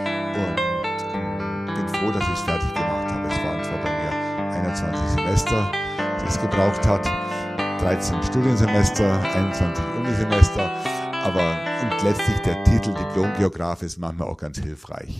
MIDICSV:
0, 0, Header, 1, 2, 480
1, 0, Start_track
1, 0, Tempo, 540541
1, 1007, Time_signature, 3, 2, 24, 8
1, 3895, Tempo, 531444
1, 6775, Tempo, 544465
1, 9655, Tempo, 529568
1, 12028, End_track
2, 0, Start_track
2, 0, Title_t, "Clean electric guitar"
2, 0, Program_c, 0, 27
2, 0, Note_on_c, 0, 43, 74
2, 0, Note_on_c, 0, 55, 47
2, 0, Note_on_c, 0, 62, 96
2, 52, Note_on_c, 0, 64, 90
2, 63, Note_on_c, 0, 52, 56
2, 301, Note_off_c, 0, 55, 0
2, 305, Note_on_c, 0, 55, 44
2, 507, Note_off_c, 0, 64, 0
2, 511, Note_on_c, 0, 72, 108
2, 535, Note_off_c, 0, 62, 0
2, 744, Note_off_c, 0, 72, 0
2, 748, Note_on_c, 0, 69, 81
2, 983, Note_off_c, 0, 52, 0
2, 1010, Note_off_c, 0, 43, 0
2, 1013, Note_on_c, 0, 43, 72
2, 1239, Note_off_c, 0, 55, 0
2, 1243, Note_on_c, 0, 55, 46
2, 1496, Note_on_c, 0, 52, 58
2, 1718, Note_off_c, 0, 69, 0
2, 1723, Note_on_c, 0, 67, 92
2, 1956, Note_off_c, 0, 67, 0
2, 1960, Note_on_c, 0, 65, 87
2, 2199, Note_off_c, 0, 65, 0
2, 2203, Note_on_c, 0, 67, 88
2, 2431, Note_off_c, 0, 52, 0
2, 2445, Note_off_c, 0, 43, 0
2, 2449, Note_on_c, 0, 43, 69
2, 2450, Note_off_c, 0, 67, 0
2, 2453, Note_on_c, 0, 62, 95
2, 2459, Note_on_c, 0, 50, 50
2, 2462, Note_off_c, 0, 55, 0
2, 2466, Note_on_c, 0, 55, 43
2, 2710, Note_off_c, 0, 55, 0
2, 2713, Note_on_c, 0, 55, 50
2, 2915, Note_off_c, 0, 50, 0
2, 2926, Note_on_c, 0, 50, 59
2, 2940, Note_on_c, 0, 64, 85
2, 3184, Note_off_c, 0, 55, 0
2, 3188, Note_on_c, 0, 55, 44
2, 3416, Note_off_c, 0, 62, 0
2, 3427, Note_on_c, 0, 62, 84
2, 3643, Note_off_c, 0, 62, 0
2, 3654, Note_on_c, 0, 62, 74
2, 3862, Note_off_c, 0, 43, 0
2, 3893, Note_on_c, 0, 43, 76
2, 3895, Note_off_c, 0, 64, 0
2, 4141, Note_off_c, 0, 55, 0
2, 4162, Note_on_c, 0, 55, 46
2, 4369, Note_off_c, 0, 50, 0
2, 4390, Note_on_c, 0, 50, 61
2, 4611, Note_on_c, 0, 69, 94
2, 4850, Note_off_c, 0, 62, 0
2, 4850, Note_off_c, 0, 69, 0
2, 4870, Note_on_c, 0, 65, 91
2, 5099, Note_off_c, 0, 65, 0
2, 5111, Note_on_c, 0, 67, 98
2, 5298, Note_off_c, 0, 43, 0
2, 5336, Note_off_c, 0, 50, 0
2, 5339, Note_off_c, 0, 67, 0
2, 5339, Note_on_c, 0, 43, 76
2, 5341, Note_off_c, 0, 55, 0
2, 5342, Note_on_c, 0, 62, 92
2, 5347, Note_on_c, 0, 53, 53
2, 5353, Note_on_c, 0, 57, 53
2, 5576, Note_off_c, 0, 57, 0
2, 5587, Note_on_c, 0, 57, 51
2, 5815, Note_off_c, 0, 62, 0
2, 5816, Note_off_c, 0, 53, 0
2, 5819, Note_on_c, 0, 53, 63
2, 5836, Note_on_c, 0, 62, 85
2, 6047, Note_off_c, 0, 57, 0
2, 6058, Note_on_c, 0, 57, 43
2, 6310, Note_on_c, 0, 65, 97
2, 6528, Note_off_c, 0, 62, 0
2, 6538, Note_on_c, 0, 62, 51
2, 6749, Note_off_c, 0, 62, 0
2, 6750, Note_off_c, 0, 57, 0
2, 6751, Note_off_c, 0, 53, 0
2, 6753, Note_off_c, 0, 43, 0
2, 6780, Note_on_c, 0, 43, 74
2, 6784, Note_off_c, 0, 65, 0
2, 6786, Note_on_c, 0, 50, 51
2, 6790, Note_on_c, 0, 59, 50
2, 6790, Note_on_c, 0, 67, 86
2, 6796, Note_on_c, 0, 62, 50
2, 7020, Note_off_c, 0, 59, 0
2, 7031, Note_on_c, 0, 59, 44
2, 7254, Note_off_c, 0, 50, 0
2, 7265, Note_on_c, 0, 50, 61
2, 7502, Note_off_c, 0, 59, 0
2, 7514, Note_on_c, 0, 59, 47
2, 7739, Note_off_c, 0, 59, 0
2, 7739, Note_on_c, 0, 45, 61
2, 7746, Note_off_c, 0, 62, 0
2, 7750, Note_on_c, 0, 59, 81
2, 7981, Note_off_c, 0, 45, 0
2, 7986, Note_off_c, 0, 59, 0
2, 7994, Note_on_c, 0, 47, 56
2, 7995, Note_on_c, 0, 60, 61
2, 8194, Note_off_c, 0, 43, 0
2, 8226, Note_off_c, 0, 67, 0
2, 8227, Note_off_c, 0, 50, 0
2, 8227, Note_off_c, 0, 60, 0
2, 8229, Note_off_c, 0, 47, 0
2, 8236, Note_on_c, 0, 48, 69
2, 8240, Note_on_c, 0, 52, 43
2, 8246, Note_on_c, 0, 55, 45
2, 8250, Note_on_c, 0, 64, 81
2, 8478, Note_off_c, 0, 55, 0
2, 8482, Note_on_c, 0, 55, 44
2, 8697, Note_off_c, 0, 52, 0
2, 8700, Note_on_c, 0, 52, 50
2, 8708, Note_off_c, 0, 48, 0
2, 8949, Note_off_c, 0, 55, 0
2, 8953, Note_on_c, 0, 55, 40
2, 9172, Note_off_c, 0, 52, 0
2, 9183, Note_on_c, 0, 52, 55
2, 9195, Note_off_c, 0, 64, 0
2, 9198, Note_on_c, 0, 67, 91
2, 9428, Note_off_c, 0, 67, 0
2, 9432, Note_on_c, 0, 66, 78
2, 9629, Note_off_c, 0, 52, 0
2, 9655, Note_off_c, 0, 66, 0
2, 9665, Note_on_c, 0, 48, 76
2, 9669, Note_on_c, 0, 66, 81
2, 9901, Note_off_c, 0, 66, 0
2, 9918, Note_on_c, 0, 64, 73
2, 10136, Note_on_c, 0, 52, 56
2, 10143, Note_off_c, 0, 48, 0
2, 10143, Note_off_c, 0, 64, 0
2, 10154, Note_on_c, 0, 64, 73
2, 10400, Note_on_c, 0, 62, 70
2, 10607, Note_off_c, 0, 52, 0
2, 10618, Note_on_c, 0, 52, 57
2, 10624, Note_off_c, 0, 64, 0
2, 10628, Note_on_c, 0, 69, 89
2, 10863, Note_off_c, 0, 69, 0
2, 10880, Note_on_c, 0, 67, 84
2, 11068, Note_off_c, 0, 52, 0
2, 11103, Note_on_c, 0, 43, 63
2, 11107, Note_off_c, 0, 62, 0
2, 11572, Note_on_c, 0, 50, 53
2, 11820, Note_off_c, 0, 55, 0
2, 11824, Note_on_c, 0, 59, 44
2, 12028, Note_off_c, 0, 43, 0
2, 12028, Note_off_c, 0, 50, 0
2, 12028, Note_off_c, 0, 59, 0
2, 12028, Note_off_c, 0, 67, 0
2, 12028, End_track
0, 0, End_of_file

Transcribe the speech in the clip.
und ähm, bin froh, dass ich es fertig gemacht habe. Es waren zwar bei mir 21 Semester, die es gebraucht hat, 13 Studiensemester, 21 Unisemester, aber und letztlich der Titel Diplomgeograf ist manchmal auch ganz hilfreich.